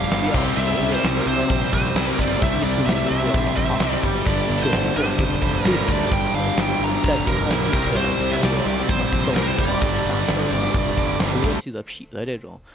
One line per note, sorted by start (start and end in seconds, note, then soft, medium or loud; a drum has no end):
0.00 0.32 G2 medium
0.00 0.32 D3 loud
0.00 0.13 G3 loud
0.00 0.30 G3 medium
0.00 0.34 G3 loud
0.00 0.30 D4 medium
0.00 0.32 G4 medium
0.00 0.30 F5 medium
0.10 0.26 G1 medium
0.10 0.32 G2 medium
0.10 0.33 D3 loud
0.10 0.34 G3 medium
0.10 snare loud
0.10 open hi-hat medium
0.33 0.50 C2 medium
0.33 1.48 C3 loud
0.33 1.50 G3 loud
0.33 4.23 C4 medium
0.33 1.52 C4 loud
0.33 4.23 G4 medium
0.33 4.23 D5 medium
0.33 kick loud
0.33 crash loud
0.57 0.73 C2 loud
0.57 0.93 E5 loud
0.80 0.96 C2 loud
0.80 open hi-hat medium
0.92 1.18 C5 medium
1.04 1.19 C2 loud
1.04 snare loud
1.04 open hi-hat medium
1.20 1.27 A#4 medium
1.26 1.42 C2 medium
1.26 1.73 C5 loud
1.26 open hi-hat medium
1.40 snare soft
1.48 1.65 A#1 loud
1.48 1.71 C3 medium
1.48 1.74 G3 medium
1.48 1.71 C4 medium
1.48 kick loud
1.48 open hi-hat loud
1.72 1.89 A#1 medium
1.72 2.17 C3 medium
1.72 2.20 G3 medium
1.72 2.17 C4 medium
1.72 2.21 C5 loud
1.72 kick medium
1.72 open hi-hat medium
1.95 2.11 C2 medium
1.95 2.16 C3 medium
1.95 2.19 G3 loud
1.95 2.18 C4 loud
1.95 snare loud
1.95 open hi-hat medium
2.18 2.34 G1 loud
2.18 3.31 C3 loud
2.18 3.34 G3 loud
2.18 3.34 C4 loud
2.18 2.42 D5 medium
2.18 kick medium
2.18 open hi-hat medium
2.31 snare soft
2.42 2.58 C2 loud
2.42 2.63 E5 loud
2.42 kick loud
2.42 open hi-hat loud
2.63 2.80 C2 medium
2.63 2.86 D5 loud
2.63 open hi-hat medium
2.86 3.03 C2 loud
2.86 3.08 E5 medium
2.86 snare loud
2.86 open hi-hat medium
3.10 3.27 C2 medium
3.10 3.55 E5 loud
3.10 open hi-hat medium
3.24 snare soft
3.32 3.50 A#1 medium
3.32 3.55 C3 medium
3.32 3.58 G3 medium
3.32 3.55 C4 medium
3.32 kick loud
3.32 open hi-hat medium
3.56 3.73 A#1 medium
3.56 4.03 C3 medium
3.56 4.28 G3 medium
3.56 4.01 C4 medium
3.56 4.00 E5 medium
3.56 kick medium
3.56 open hi-hat medium
3.80 3.96 C2 medium
3.80 4.02 C3 medium
3.80 4.28 G3 medium
3.80 4.03 C4 medium
3.80 snare loud
3.80 open hi-hat medium
4.02 4.19 G1 medium
4.02 kick medium
4.02 open hi-hat medium
4.16 snare soft
4.25 4.42 G1 loud
4.25 5.40 G2 medium
4.25 5.41 D3 medium
4.25 7.70 G3 medium
4.25 5.41 G3 loud
4.25 7.70 D4 medium
4.25 6.10 A4 medium
4.25 4.62 D5 loud
4.25 kick loud
4.25 crash loud
4.50 4.66 G1 loud
4.50 open hi-hat medium
4.62 4.96 C5 medium
4.73 4.89 G1 loud
4.73 snare loud
4.73 open hi-hat medium
4.96 5.12 G1 loud
4.96 5.64 C5 loud
4.96 open hi-hat medium
5.08 snare soft
5.19 5.34 F1 medium
5.19 kick loud
5.19 open hi-hat medium
5.42 5.58 F1 medium
5.42 5.63 G2 medium
5.42 5.65 D3 medium
5.42 5.68 G3 medium
5.42 kick medium
5.42 open hi-hat medium
5.64 5.81 G1 medium
5.64 6.09 G2 medium
5.64 6.11 D3 medium
5.64 6.13 G3 medium
5.64 5.92 A#4 loud
5.64 snare loud
5.64 open hi-hat medium
5.87 6.04 D2 medium
5.87 6.10 G2 medium
5.87 6.10 D3 medium
5.87 6.13 G3 loud
5.87 kick medium
5.87 open hi-hat medium
5.92 6.12 D5 medium
6.01 snare soft
6.10 6.27 G1 loud
6.10 7.25 G2 medium
6.10 7.26 D3 loud
6.10 7.26 G3 loud
6.10 9.78 G4 medium
6.10 6.35 G5 loud
6.10 kick loud
6.10 open hi-hat medium
6.34 6.50 G1 loud
6.34 6.59 F5 loud
6.34 open hi-hat medium
6.56 6.72 G1 loud
6.56 snare loud
6.56 open hi-hat loud
6.60 6.83 G5 loud
6.79 6.96 G1 medium
6.79 open hi-hat medium
6.84 7.30 A#5 loud
6.93 snare soft
7.04 7.20 F1 medium
7.04 kick loud
7.04 open hi-hat medium
7.26 7.43 F1 medium
7.26 7.48 G2 medium
7.26 7.49 D3 medium
7.26 7.52 G3 medium
7.26 7.72 A#4 loud
7.26 kick medium
7.26 open hi-hat medium
7.49 7.65 B1 medium
7.49 7.72 G2 medium
7.49 7.72 D3 medium
7.49 7.74 G3 medium
7.49 snare loud
7.49 open hi-hat medium
7.72 7.89 C2 medium
7.72 8.87 C3 loud
7.72 8.90 G3 loud
7.72 9.79 C4 medium
7.72 8.89 C4 loud
7.72 7.95 A#4 medium
7.72 9.79 D5 medium
7.72 kick loud
7.72 open hi-hat medium
7.95 8.11 C2 loud
7.95 8.32 C5 loud
7.95 open hi-hat loud
8.19 8.35 C2 loud
8.19 open hi-hat medium
8.32 8.41 E5 medium
8.41 8.59 C2 loud
8.41 8.90 D5 loud
8.41 snare loud
8.41 open hi-hat medium
8.66 8.81 C2 loud
8.66 open hi-hat medium
8.78 snare soft
8.89 9.05 A#1 medium
8.89 9.10 C3 loud
8.89 9.13 G3 medium
8.89 9.10 C4 medium
8.89 9.34 C5 medium
8.89 kick loud
8.89 open hi-hat medium
9.12 9.28 A#1 medium
9.12 9.58 C3 medium
9.12 9.83 G3 medium
9.12 9.57 C4 medium
9.12 kick medium
9.12 open hi-hat medium
9.34 9.51 C2 loud
9.34 9.57 C3 medium
9.34 9.83 G3 medium
9.34 9.58 C4 medium
9.34 9.48 A#4 medium
9.34 snare loud
9.34 open hi-hat medium
9.48 9.59 C5 medium
9.58 9.74 F1 medium
9.58 11.17 D5 medium
9.58 kick loud
9.58 open hi-hat medium
9.79 9.97 G1 medium
9.79 10.95 G2 medium
9.79 10.96 D3 loud
9.79 11.61 G3 medium
9.79 11.61 D4 medium
9.79 11.61 A4 medium
9.79 kick loud
9.79 open hi-hat loud
9.83 10.95 G3 loud
10.05 10.21 G1 medium
10.05 open hi-hat medium
10.28 10.44 G1 loud
10.28 snare loud
10.28 open hi-hat loud
10.51 10.67 G1 loud
10.51 open hi-hat medium
10.64 snare soft
10.74 10.90 F1 medium
10.74 kick loud
10.74 open hi-hat medium
10.96 11.13 F1 medium
10.96 11.19 G2 medium
10.96 11.20 D3 medium
10.96 11.19 G3 medium
10.96 kick medium
10.96 open hi-hat medium
11.20 11.37 G1 medium
11.20 11.61 G2 medium
11.20 11.61 D3 medium
11.20 11.61 G3 medium
11.20 snare loud
11.20 open hi-hat medium
11.43 11.60 D2 medium
11.43 11.61 G2 medium
11.43 11.61 D3 medium
11.43 11.61 G3 medium
11.43 kick loud
11.43 open hi-hat medium